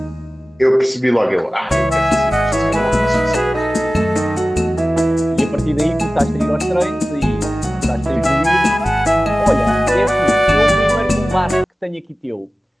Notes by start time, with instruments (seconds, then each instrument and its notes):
Already playing: fingered electric bass D#2
1.71 fingered electric bass C#2, grand piano E3 E4 E5, trumpet C#5, flute E5, high bongo, high conga, maracas
1.90 trumpet E5, flute G#5, high conga, maracas
2.11 grand piano G#3 G#4 G#5, high bongo, high conga, claves, maracas
2.31 fingered electric bass G#1, trumpet D#5, flute F#5, high bongo, maracas
2.52 grand piano E3 E4 E5, trumpet C#5, flute E5, high bongo, high conga, maracas
2.72 grand piano G#3 G#4 G#5, trumpet B4, flute E5, high bongo, high conga, claves, maracas
2.92 fingered electric bass B1, high bongo, low bongo, high conga, maracas
3.13 grand piano D#4 D#5 D#6, high bongo, high conga, maracas
3.34 grand piano F#3 F#4 F#5, trumpet G#4, flute B4, high bongo, claves, maracas
3.54 grand piano D#4 D#5 D#6, trumpet A4, flute D#5, high conga
3.75 high bongo, high conga, maracas
3.95 fingered electric bass F#2, grand piano A3 A4 A5, high bongo, high conga, low conga, claves, maracas
4.16 grand piano D#3 D#4 D#5, high bongo, high conga, maracas
4.35 grand piano F#3 F#4 F#5, high bongo, high conga, maracas
4.57 fingered electric bass E2, high bongo, low bongo, high conga, claves, maracas
4.77 grand piano E3 E4 E5, high bongo, high conga, maracas
4.96 grand piano E3 E4 E5, high bongo, high conga, maracas
5.17 high conga, maracas
5.38 grand piano G#3 G#4 G#5, high bongo, high conga, claves, maracas
5.58 fingered electric bass B1, high bongo, maracas
5.79 grand piano E3 E4 E5, high bongo, high conga, maracas
6.00 grand piano G#3 G#4 G#5, high bongo, high conga, claves, maracas
6.20 fingered electric bass D#2, high bongo, low bongo, high conga, maracas
6.40 grand piano D#4 D#5 D#6, high bongo, high conga, maracas
6.60 grand piano F#3 F#4 F#5, high bongo, high conga, claves, maracas
6.81 grand piano D#4 D#5 D#6, high conga, maracas
7.01 high bongo, high conga, maracas
7.21 fingered electric bass G#1, grand piano G#3 G#4 G#5, high bongo, high conga, low conga, claves, maracas
7.42 grand piano D#3 D#4 D#5, high bongo, high conga, maracas
7.62 fingered electric bass C2, grand piano F#3 F#4 F#5, high bongo, high conga, maracas
7.82 fingered electric bass C#2, high bongo, low bongo, high conga, claves, maracas
8.03 grand piano E3 E4 E5, high bongo, high conga, maracas
8.23 grand piano E3 E4 E5, trumpet E5, flute G#5, high bongo, high conga, maracas
8.44 trumpet G#5, flute B5, high conga, maracas
8.64 grand piano G#3 G#4 G#5, high bongo, high conga, claves, maracas
8.80 trumpet E5, flute G#5
8.84 fingered electric bass G#1, trumpet F#5, flute A5, high bongo, maracas
9.05 grand piano E3 E4 E5, trumpet E5, flute G#5, high bongo, high conga, maracas
9.26 grand piano G#3 G#4 G#5, trumpet D#5, flute G#5, high bongo, high conga, claves
9.46 fingered electric bass G#1, high bongo, low bongo, high conga, maracas
9.67 grand piano F#4 F#5 F#6, high bongo, high conga, maracas
9.87 grand piano B3 B4 B5, trumpet B4, flute D5, high bongo, claves, maracas
10.07 grand piano F#4 F#5 F#6, trumpet D5, flute F#5, high conga, maracas
10.28 high bongo, high conga, maracas
10.48 fingered electric bass G1, grand piano D4 D5 D6, high bongo, high conga, low conga, claves, maracas
10.68 grand piano G3 G4 G5, high bongo, high conga, low conga, maracas
10.89 grand piano B3 B4 B5, high bongo, high conga, maracas
11.09 fingered electric bass F#1, high bongo, low bongo, high conga, claves, maracas
11.29 grand piano F#3 F#4 F#5, high bongo, high conga, maracas
11.49 grand piano F#3 F#4 F#5, trumpet C#5, flute E5, high bongo, high conga, maracas